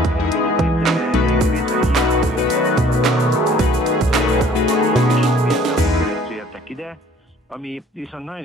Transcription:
Already playing: E2 E3 G#3 B3 G#4 D#5
0.05 kick, closed hi-hat
0.19 G#3 D#4 E4 G#4
0.32 closed hi-hat
0.59 E3, kick, closed hi-hat
0.86 snare, clap, closed hi-hat
1.14 B1 D#3 F#3 A3 D#4 F#4 B4, closed hi-hat
1.28 closed hi-hat
1.41 kick, closed hi-hat, shaker
1.56 shaker
1.68 closed hi-hat, shaker
1.83 B1, kick, shaker
1.95 A3 D#4 F#4 B4, snare, clap, closed hi-hat, shaker
2.10 shaker
2.23 kick, closed hi-hat, shaker
2.37 A3 D#4 F#4 B4, shaker
2.50 closed hi-hat, shaker
2.65 shaker
2.77 B2, kick, closed hi-hat, shaker
2.92 shaker
3.05 snare, clap, closed hi-hat, shaker
3.20 shaker
3.32 G#4, closed hi-hat, shaker
3.46 closed hi-hat, shaker
3.59 B1 A3 D#4 F#4 B4, kick, closed hi-hat, shaker
3.74 shaker
3.86 closed hi-hat, shaker
4.01 B1, kick, closed hi-hat, shaker
4.13 A3 D#4 F#4 B4, snare, clap, closed hi-hat, shaker
4.28 shaker
4.41 kick, closed hi-hat, shaker
4.55 A3 D#4 F#4 B4, shaker
4.68 snare, closed hi-hat, shaker
4.83 shaker
4.96 B2, snare, closed hi-hat, shaker
5.10 snare, shaker
5.23 snare, closed hi-hat, shaker
5.38 shaker
5.50 snare, open hi-hat, shaker
5.65 snare, closed hi-hat, shaker
5.77 E2 E3 G#3 B3 D#4 E4 G#4 B4, kick, crash, shaker

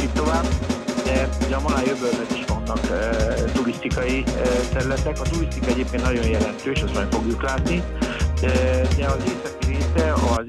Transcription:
Already playing: C#2 C#4 F4 G#4 C5 D#5
0.07 snare
0.16 snare, closed hi-hat
0.25 snare, closed hi-hat
0.34 snare, closed hi-hat
0.43 snare, closed hi-hat
0.51 F2, kick, closed hi-hat
0.61 snare
0.69 snare, closed hi-hat
0.79 snare
0.88 snare, closed hi-hat
0.97 snare, closed hi-hat
1.05 C#2, snare, closed hi-hat
1.15 snare, closed hi-hat
1.23 snare
1.32 C#4 F4 G#4 C5 D#5, closed hi-hat
1.41 snare, closed hi-hat
1.51 snare
1.59 closed hi-hat
1.68 snare, closed hi-hat
1.77 snare, closed hi-hat
1.86 snare, closed hi-hat
1.94 C#4 F4 G#4 C5 D#5, open hi-hat
2.04 snare
2.13 snare, closed hi-hat
2.22 snare
2.30 snare, closed hi-hat
2.40 snare
2.48 A#1, kick, closed hi-hat
2.66 closed hi-hat
2.75 C#4 F4 G#4 C5 D#5, snare
2.84 snare, closed hi-hat
2.94 snare
3.02 closed hi-hat
3.12 snare
3.20 kick, closed hi-hat
3.30 snare
3.37 C#2, kick, closed hi-hat
3.47 snare
3.55 snare, closed hi-hat
3.65 snare
3.73 closed hi-hat
3.91 A#1, kick, closed hi-hat
4.00 snare
4.08 snare, closed hi-hat
4.19 C#4 F4 G#4 C5 D#5
4.27 snare, closed hi-hat
4.36 snare
4.45 snare, closed hi-hat
4.50 snare, closed hi-hat
4.54 snare, closed hi-hat
4.58 snare, closed hi-hat
4.62 G#1, closed hi-hat
4.72 kick
4.80 A#1, kick, closed hi-hat
4.90 snare
4.97 kick, closed hi-hat
5.16 closed hi-hat
5.25 kick, closed hi-hat
5.33 C2, kick, closed hi-hat
5.51 closed hi-hat
5.61 C4 D#4 G4 A#4 D#5, snare
5.69 snare, closed hi-hat
5.79 snare
5.87 closed hi-hat
5.97 snare
6.05 kick, closed hi-hat
6.15 snare
6.23 D#2, kick, closed hi-hat
6.33 snare
6.40 snare, closed hi-hat
6.51 snare
6.59 closed hi-hat
6.76 C2, kick, closed hi-hat
6.86 snare
6.94 snare, closed hi-hat
7.04 C4 D#4 G4 A#4 D#5
7.12 snare, closed hi-hat
7.22 snare
7.30 closed hi-hat
7.48 A#1, closed hi-hat
7.58 kick
7.65 C2 C4 D#4 G4 A#4 D#5, snare, closed hi-hat
7.75 snare
7.84 A#1
8.02 G1, snare, closed hi-hat
8.11 snare
8.19 D#2, kick, closed hi-hat
8.37 closed hi-hat
8.47 C#4 F4 G4 A#4 D#5, snare
8.55 snare, closed hi-hat
8.66 snare
8.73 closed hi-hat
8.83 snare
8.91 kick, closed hi-hat
9.01 snare
9.09 G2, kick, closed hi-hat
9.19 snare
9.27 snare, closed hi-hat
9.37 snare
9.45 closed hi-hat
9.62 D#2, kick, closed hi-hat
9.73 snare
9.80 snare, closed hi-hat
9.90 C#4 F4 G4 A#4 D#5
9.98 snare, closed hi-hat
10.07 snare
10.16 snare, closed hi-hat
10.21 snare, closed hi-hat
10.25 snare, closed hi-hat
10.29 snare, closed hi-hat
10.34 C#2, closed hi-hat

